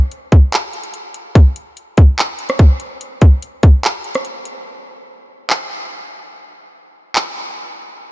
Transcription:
0.11 closed hi-hat
0.32 kick, closed hi-hat
0.52 clap, closed hi-hat
0.73 closed hi-hat
0.84 closed hi-hat
0.94 closed hi-hat
1.14 closed hi-hat
1.35 kick, closed hi-hat
1.56 closed hi-hat
1.77 closed hi-hat
1.97 kick, closed hi-hat
2.18 clap, closed hi-hat
2.39 closed hi-hat
2.49 cross-stick, closed hi-hat
2.59 kick, closed hi-hat
2.80 closed hi-hat
3.01 closed hi-hat
3.22 kick, closed hi-hat
3.42 closed hi-hat
3.63 kick, closed hi-hat
3.83 clap, closed hi-hat
4.04 closed hi-hat
4.15 cross-stick, closed hi-hat
4.25 closed hi-hat
4.45 closed hi-hat
5.50 clap
7.16 clap

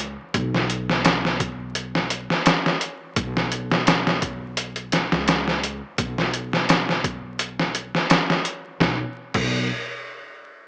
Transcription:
Already playing: C#2
0.34 B1, kick, closed hi-hat
0.55 snare
0.70 closed hi-hat
0.90 snare
1.05 snare, closed hi-hat
1.25 snare
1.40 kick, closed hi-hat
1.75 closed hi-hat
1.95 snare
2.10 closed hi-hat
2.30 snare
2.46 snare, closed hi-hat
2.66 snare
2.81 closed hi-hat
3.16 B1, kick, closed hi-hat
3.37 snare
3.52 closed hi-hat
3.71 snare
3.87 snare, closed hi-hat
4.07 snare
4.22 kick, closed hi-hat
4.57 closed hi-hat
4.76 closed hi-hat
4.92 snare, closed hi-hat
5.12 C#2, snare
5.28 snare, closed hi-hat
5.48 snare
5.64 closed hi-hat
5.98 B1, kick, closed hi-hat
6.18 snare
6.34 closed hi-hat
6.53 snare
6.69 snare, closed hi-hat
6.89 snare
7.04 kick, closed hi-hat
7.39 closed hi-hat
7.59 snare
7.75 closed hi-hat
7.95 snare
8.10 snare, closed hi-hat
8.30 snare
8.45 closed hi-hat
8.80 B1, kick, snare
9.34 B1, kick, crash

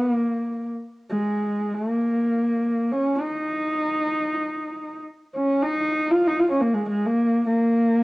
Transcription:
Already playing: B3
0.13 A#3
1.10 G#3
1.74 A#3
2.92 C#4
3.20 D#4
5.35 C#4
5.62 D#4
6.11 F4
6.26 D#4
6.39 F4
6.50 C#4
6.61 A#3
6.73 G#3
6.89 G#3
7.06 A#3
7.46 A#3

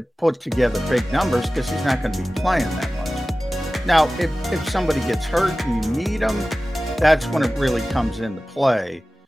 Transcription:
0.51 F#3 A#3 C#4 F#4 A#4 C#5, kick, closed hi-hat, shaker
0.75 F#1 A#3 C#4 F#4 A#4 D#5, open hi-hat, shaker
0.86 closed hi-hat, shaker
0.98 A#3 C#4 F#4 A#4 C#5, kick, clap, closed hi-hat, shaker
1.10 D#5
1.21 F#1 A#3 C#4 F#4 A#4 C#5, open hi-hat, shaker
1.33 F#5, closed hi-hat, shaker
1.44 A#3 C#4 F#4 A#4 D#5, kick, closed hi-hat, shaker
1.55 clap, closed hi-hat
1.67 F#2 A#3 C#4 F#4 A#4 D#5 F#5, open hi-hat, shaker
1.78 F#3 A#3 C#4 A#4, closed hi-hat, shaker
1.90 kick, clap, closed hi-hat, shaker
2.02 shaker
2.13 F#1, open hi-hat, shaker
2.25 closed hi-hat, shaker
2.35 D#3 F#3 B3 C#4 D#4 B4 D#5, kick, closed hi-hat, shaker
2.60 B1 C#4 D#4 F#4 B4 F#5, open hi-hat, shaker
2.71 closed hi-hat, shaker
2.83 C#4 D#4 F#4 B4 C#5, kick, clap, closed hi-hat, shaker
2.94 D#5
3.06 B1 C#4 D#4 F#4 B4 F#5, open hi-hat, shaker
3.17 F#5, closed hi-hat, shaker
3.29 kick, closed hi-hat, shaker
3.40 C#5, closed hi-hat
3.52 F#1 C#4 D#4 F#4 B4 C#5, open hi-hat, shaker
3.62 F#3 C#4 D#4 B4, closed hi-hat, shaker
3.75 C#4 D#4 F#4 B4 D#5, kick, clap, closed hi-hat, shaker
3.87 shaker
3.98 B1, open hi-hat, shaker
4.10 closed hi-hat, shaker
4.20 F#3 A#3 D#4 F#4 A#4 D#5, kick, closed hi-hat, shaker
4.44 D#2 A#3 D#4 F#4 A#4 F5, open hi-hat, shaker
4.56 closed hi-hat, shaker
4.67 A#3 D#4 F#4 A#4 D#5, kick, clap, closed hi-hat, shaker
4.79 D#5
4.90 D#2 A#3 D#4 F#4 A#4 D#5, open hi-hat, shaker
5.02 F#5, closed hi-hat, shaker
5.13 A#3 D#4 F#4 A#4 F5, kick, closed hi-hat, shaker
5.25 clap, closed hi-hat
5.36 D#1 A#3 D#4 F#4 A#4 F5 F#5, open hi-hat, shaker
5.47 F#3 A#3 D#4 A#4, closed hi-hat, shaker
5.59 A#5, kick, clap, closed hi-hat, shaker
5.72 shaker
5.83 D#2, open hi-hat, shaker
5.94 closed hi-hat, shaker
6.05 F3 A#3 C#4 F4 A#4, kick, closed hi-hat, shaker
6.17 closed hi-hat
6.29 A#1 A#3 C#4 F4 A#4 F5, open hi-hat, shaker
6.40 closed hi-hat, shaker
6.52 A#3 C#4 F4 A#4 C#5, kick, clap, closed hi-hat, shaker
6.75 A#1 A#3 C#4 F4 A#4 F5, open hi-hat, shaker
6.86 D#5, closed hi-hat, shaker
6.98 kick, closed hi-hat, shaker
7.10 closed hi-hat
7.20 A#2 F3 A#3 C#4 A#4, open hi-hat, shaker
7.33 C#5, closed hi-hat, shaker
7.44 kick, clap, closed hi-hat, shaker
7.56 A#3 C#4 F4 A#4 C#5, shaker
7.67 A#1 A#3 C#4 F4 A#4 C#5, open hi-hat, shaker
7.79 A#3 C#4 F4 A#4 F5, closed hi-hat, shaker
7.89 F#1 F#3 A#3 C#4 F#4 A#4 C#5, kick, floor tom

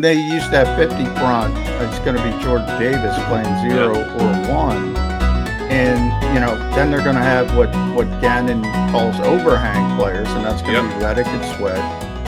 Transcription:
0.15 G#5
0.30 F#5
0.39 B1 B2 E4 F#4 F#5
0.64 E3 B3 E4 F#4 B4 F#5
0.79 B3
0.90 F#1 F#2 E4 F#4 E5
1.05 F#4 B4 F#5
1.15 E3 B3 E4 F#4 B4 E5 F#5
1.30 E4
1.41 A1 A2 C#4 E4 C#5
1.55 D#4 A4 D#5
1.65 E3 B3 C#4 E4 B4 C#5 A5
1.80 B3 E4 E5
1.92 E1 G#2 B3 B4
2.06 A4
2.16 A2 B3 D#4 E4 C#5 D#5 A5
2.31 C#4 E4 C#5
2.42 B1 B2 F#3 E4 E5
2.57 B3
2.67 E3 F#3 B3 E4 F#4 B4 F#5
2.83 E4
2.93 F#1 A2 F#4 F#5
3.08 B3
3.18 G#2 B3 E4 F#4 B4 F#5
3.33 F#4
3.44 F#1 F#2 F#3 G#4 G#5
3.69 F#3 A#3 C#4 F#4 C#5 F#5
3.83 F#4
3.94 C#2 C#3 F#4 F#5
4.09 C#4
4.19 F#3 A#3 C#4 F#4 G#4 C#5 F#5 G#5
4.33 C#4 F#4 F#5
4.44 B1 B2 B3 F#4 F#5
4.59 F#4
4.70 D#2 E3 B3 E4 F#4 B4 F#5
4.84 E4
4.95 C#2 F#2 F#3 E4 E5
5.09 F#4 F#5
5.20 B1 E3 B3 E4 F#4 B4 E5 F#5
5.35 F#4
5.46 A1 A2 A3 A4 A5
5.59 B3 G#4 G#5
5.70 F#1 E3 A3 B3 C#4 E4 C#5 A5
5.84 C#4 E4 G#4 G#5
5.96 G#1 E2 A4 A5
6.11 B3
6.21 A1 E3 B3 C#4 E4 G#4 C#5 G#5 A5
6.36 C#4 E4 F#4 A4 F#5
6.47 B1 B2 B3 F#4 F#5
6.61 F#4
6.71 E3 B3 E4 F#4 B4 F#5
6.86 E4
6.97 F#1 F#2 F#3 E4 E5
7.12 F#4 F#5
7.21 E3 B3 E4 F#4 B4 E5 F#5
7.38 F#4
7.48 B1 B2 F#3 D#4 D#5
7.72 F#3 B3 D#4 F#4 D#5 B5
7.87 D#4 F#4
7.98 F#1 F#2 F#4
8.12 B3
8.23 F#3 B3 D#4 F#4 D#5 B5
8.36 D#4 F#4
8.48 B1 B2 B3
8.63 D#4 B5
8.73 F#3 B3 D#4 F#4 D#5 B5
8.88 B3 G#5
8.98 F#1 F#2 D#4 F#5
9.13 F#4 G#5
9.23 F#3 B3 D#4 F#4 B4 D#5 F#5 B5
9.39 B3 F#5
9.48 B1 B2 B3 D#5
9.64 D#4 C#5
9.74 F#3 B3 D#4 F#4 D#5 B5
9.89 B4 D#5
9.99 F#1 F#2 F#4
10.14 B4
10.25 F#3 B3 D#4 F#4 D#5 B5
10.40 B4
10.50 E2 B3
10.64 E4 B5
10.74 E3 G#3 B3 E4 G#4 B4 G#5
10.89 B4 G#5
11.00 B1 B2 G#4 F#5
11.15 B4 G#5
11.24 E3 G#3 B3 E4 G#4 B4 G#5
11.40 B4 F#5
11.50 E2 B3 F#5
11.65 E4 E5
11.75 E3 G#3 B3 E4 G#4 B4 G#5
11.90 B3
12.01 B1 B2 E4
12.16 G#4

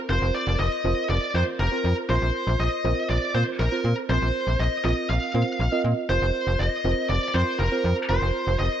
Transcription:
0.09 F1 C4 F4 A#4 C5
0.22 F1
0.35 D5
0.47 F1
0.59 F1 D#5
0.84 F1 C4 F4 A#4 C5
1.09 F1 D5
1.34 F2 C4 F4 A#4 C5
1.59 F1 A#4
1.72 C4 F4 A#4 C5
1.84 F2
2.09 A#1 C4 F4 A#4 C5
2.22 A#1
2.47 A#1
2.60 A#1 D#5
2.84 A#1 C4 F4 A#4 C5
3.10 A#1 D5
3.34 A#2 C4 F4 A#4 C5
3.59 A#1 A#4
3.72 C4 F4 A#4 C5
3.84 A#2
4.09 A#1 C4 F4 A#4 C5
4.22 A#1
4.47 A#1
4.59 A#1 D#5
4.84 A#1 C4 F4 A#4 D#5
5.09 A#1 F5
5.34 A#2 C4 F4 A#4 C5
5.59 A#1
5.72 C4 F4 A#4 D#5
5.84 A#2
6.09 F1 C4 F4 A#4 C5
6.22 F1
6.47 F1
6.59 F1 D#5
6.84 F1 C4 F4 A#4 C5
7.09 F1 D5
7.28 D5
7.34 F2 C4 F4 A#4 C5
7.59 F1 A#4
7.72 C4 F4 A#4 C5
7.84 F2
8.09 F1 C4 F4 A#4 C5
8.22 F1
8.47 F1
8.59 F1 D#5

